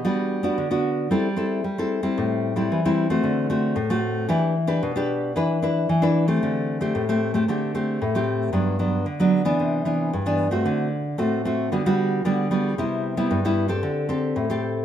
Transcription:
\new Staff \with { instrumentName = "Nylon-string guitar" } { \time 4/4 \key g \major \tempo 4 = 113 << { <b d' fis'>8. <b d' fis'>8 <b d' fis'>8. <c' e' a'>16 r16 <c' e' a'>8 r16 <c' e' a'>8 <g c' e'>16~ | <g c' e'>8. <g c' e'>8 <g c' e'>8 <a c' fis'>8. <a c' fis'>8 r16 <a c' fis'>8. | <d' g' b'>8 r16 <d' g' b'>8 <d' g' b'>8. <d' e' b'>8 <d' e' b'>8 r16 <d' e' b'>8 <a c' g'>16~ | <a c' g'>8. <a c' g'>8 <a c' g'>8 <a c' g'>16 <a c' g'>8 <a c' g'>8 r16 <a c' g'>8. |
<fis b d'>8 <fis b d'>8 r16 <fis b d'>8 <e b d'>8. <e b d'>8 r16 <e b d'>8 <a c' fis'>16~ | <a c' fis'>8 r8 <a c' fis'>8 <a c' fis'>8 <g b fis'>16 <g b fis'>8. <g b fis'>8 <g b fis'>8 | <g b e'>8. <g b e'>8 <g b e'>8 <c' g' a'>8. <c' g' a'>8. <c' g' a'>8. | } \\ { g4 d4 g4 g4 | a,4 e4 d4 a,4 | e4 b,4 e4 e4 | d4 a,4 d4 a,4 |
g,4 d4 c4 g,4 | d4 a,4 d4 d4 | c4 g,4 d4 a,4 | } >> }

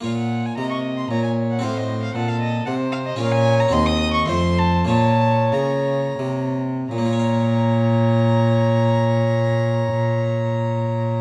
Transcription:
<<
  \new Staff \with { instrumentName = "Violin" } { \time 3/4 \key bes \minor \tempo 4 = 97 f''16 ges''8 aes''16 bes''16 des'''8 c'''16 bes''16 aes''8 ges''16 | f''16 ees''8 f''16 fis''16 f''16 ees''8 fis''8 f''16 ees''16 | f''16 aes''8 bes''16 c'''16 ees'''8 des'''16 c'''8 a''8 | a''4 bes''4. r8 |
bes''2.~ | bes''2. | }
  \new Staff \with { instrumentName = "Violin" } { \time 3/4 \key bes \minor r4 ees''4 des''4 | c''4 a'4 c''4 | des''4 ees''4 c''4 | des''2~ des''8 r8 |
des''2.~ | des''2. | }
  \new Staff \with { instrumentName = "Harpsichord" } { \time 3/4 \key bes \minor <bes f' des''>2. | <c' fis' c''>2. | <des' f' bes'>4 <c' ges' c''>4 <a f' c''>4 | <bes f' des''>2. |
<bes, bes f' des'' f''>2.~ | <bes, bes f' des'' f''>2. | }
  \new Staff \with { instrumentName = "Harpsichord" } { \clef bass \time 3/4 \key bes \minor bes,4 c4 bes,4 | a,4 bes,4 c4 | bes,4 ees,4 f,4 | bes,4 des4 c4 |
r2. | r2. | }
  \new Staff \with { instrumentName = "Cello" } { \clef bass \time 3/4 \key bes \minor bes,4 c4 bes,4 | a,4 bes,4 c4 | bes,4 ees,4 f,4 | bes,4 des4 c4 |
bes,2.~ | bes,2. | }
>>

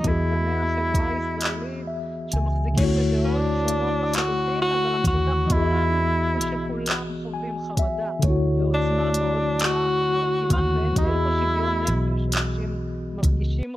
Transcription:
<<
  \new Staff \with { instrumentName = "Tine electric piano" } { \time 6/8 \key e \major \tempo 4. = 44 << { r2 e''8 gis''8 | r2. | r2 gis''8 e''8 | r2. |
r2. | } \\ { <e b fis' gis' dis''>2. | <d a e' fis' cis''>2. | <e b fis' gis' dis''>2. | <d a e' fis' cis''>2. |
<e b fis' g' gis' dis''>2. | } >> }
  \new Staff \with { instrumentName = "Tenor saxophone" } { \time 6/8 \key e \major e'2 r4 | r8 d'4 fis'8 fis'8 fis'8 | e'4. r4. | r8 d'4 fis'4 fis'8 |
e'4. r4. | }
  \new Staff \with { instrumentName = "Fingered electric bass" } { \clef bass \time 6/8 \key e \major e,2~ e,8 cis,8 | d,2~ d,8 dis,8 | e,4 b,,4. cis,8 | d,2~ d,8 dis,8 |
e,4 b,,4. cis,8 | }
  \new DrumStaff \with { instrumentName = "Drums" } \drummode { \time 6/8 <hh bd>4 <hh bd>8 <hc hh>4 hh8 | <cymc hh bd>4 hh8 <hc hh>4 <hh bd>8 | <hh bd>4 hh8 <hc hh>4 <hh bd>8 | <hh bd>4 hh8 <hc hh>4 <hh bd>8 |
<hh bd>4 hh8 <hc hh>4 <hh bd>8 | }
>>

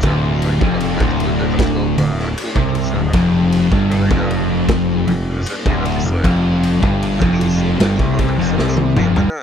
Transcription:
<<
  \new Staff \with { instrumentName = "Distorted electric guitar" } { \clef bass \time 4/4 \key f \major \tempo 4 = 77 d,8. f,8 d,4~ d,16 d,8 r16 c8 d,16 | f,8. g,8 f,4~ f,16 f,8 r16 d,8 f,16 | f,8. g,8 f,8. g,16 c16 c16 f,16 c8 f,16 g,16 | }
  \new Staff \with { instrumentName = "Distorted electric guitar" } { \clef bass \time 4/4 \key f \major d,8. f,8 d,4~ d,16 d,8 r16 c8 d,16 | f,8. g,8 f,4~ f,16 f,8 r16 d,8 f,16 | f,8. g,8 f,8. g,16 c16 c16 f,16 c8 f,16 g,16 | }
  \new Staff \with { instrumentName = "Overdriven electric guitar" } { \clef bass \time 4/4 \key f \major d,8. f,8 d,4~ d,16 d,8 r16 c8 d,16 | f,8. g,8 f,4~ f,16 f,8 r16 d,8 f,16 | f,8. g,8 f,8. g,16 c16 c16 f,16 c8 f,16 g,16 | }
  \new Staff \with { instrumentName = "Picked electric bass" } { \clef bass \time 4/4 \key f \major d,,8. f,,8 d,,4~ d,,16 d,,8 r16 c,8 d,,16 | f,,8. g,,8 f,,4~ f,,16 f,,8 r16 d,,8 f,,16 | f,,8. g,,8 f,,8. g,,16 c,16 c,16 f,,16 c,8 f,,16 g,,16 | }
  \new DrumStaff \with { instrumentName = "Drums" } \drummode { \time 4/4 <bd cymr>8 cymr16 bd16 cymr16 bd16 cymr8 <bd cymr sn>8 cymr16 sn16 cymr16 bd16 cymr8 | <bd cymr>8 cymr16 bd16 cymr16 bd16 cymr8 <bd cymr sn>8 cymr8 cymr16 bd16 cymr8 | <bd cymr>8 cymr16 bd16 cymr16 bd16 cymr8 <cymr sn>16 bd16 <bd cymr>16 sn16 sn16 tommh16 toml16 tomfh16 | }
>>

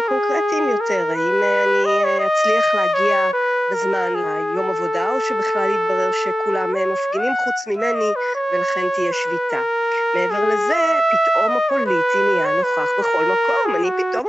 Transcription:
\new Staff \with { instrumentName = "Trumpet" } { \time 6/8 \key cis \dorian \tempo 4. = 51 gis'4 ais'8 b'4 dis''16 cis''16 | dis''4 cis''8 b'8 ais'8 gis'8 | a'2~ a'8 cis''8 | fis''8. e''16 dis''16 b'16 cis''4 b'8 |
ais'4 gis'8 e''4 dis''16 cis''16 | b'8. cis''16 b'8 ais'8. gis'16 fis'8 | }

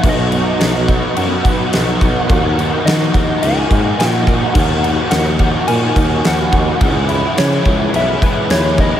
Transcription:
<<
  \new Staff \with { instrumentName = "Soft synth lead" } { \time 4/4 \key dis \phrygian \tempo 4 = 106 dis''2. r4 | r4 dis''4 gis''4 fis''4 | r4 fis''4 gis''4 fis''4 | r4 cis''4 e''8 b'8 cis''8 dis''8 | }
  \new Staff \with { instrumentName = "Overdriven electric guitar" } { \time 4/4 \key dis \phrygian <b, fis b dis' fis'>8 <b dis' fis'>8 <fis b dis' fis'>8 <b dis' fis'>8 <b, fis b dis' fis'>8 <b dis' fis'>8 <fis b dis' fis'>8 <b dis' fis'>8 | <dis ais dis' fis'>8 <ais dis' fis'>8 <dis ais dis' fis'>8 <ais dis' fis'>8 <dis ais dis' fis'>8 <ais dis' fis'>8 <dis ais dis' fis'>8 <ais dis' fis'>8 | <dis ais dis' fis'>8 <ais dis' fis'>8 <dis ais dis' fis'>8 <ais dis' fis'>8 <dis ais dis' fis'>8 <ais dis' fis'>8 <dis ais dis' fis'>8 <ais dis' fis'>8 | <cis e gis cis' e'>8 <gis cis' e'>8 <e gis cis' e'>8 <gis cis' e'>8 <cis e gis cis' e'>8 <gis cis' e'>8 <e gis cis' e'>8 <gis cis' e'>8 | }
  \new Staff \with { instrumentName = "Tuba" } { \clef bass \time 4/4 \key dis \phrygian b,,4 b,,4 fis,8 r8 b,,8 b,,8 | dis,4 dis8 dis,8 cis,8 gis,8 ais,4 | dis,4 dis,4 ais,8 dis,8 dis,8 dis,8 | cis,4 cis8 cis,8 b,,8 r8 dis,4 | }
  \new DrumStaff \with { instrumentName = "Drums" } \drummode { \time 4/4 <cymc bd>8 cymc8 <cymc sn>8 <cymc bd>8 cymc8 <cymc bd>8 <cymc sn>8 <cymc bd>8 | <cymc bd>8 cymc8 <cymc sn>8 <cymc bd>8 cymc8 <cymc bd>8 <cymc sn>8 <cymc bd>8 | <cymc bd>8 cymc8 <cymc sn>8 <cymc bd>8 cymc8 <cymc bd>8 <cymc sn>8 <cymc bd>8 | <cymc bd>8 cymc8 <cymc sn>8 <cymc bd>8 cymc8 <cymc bd>8 <cymc sn>8 <cymc bd>8 | }
>>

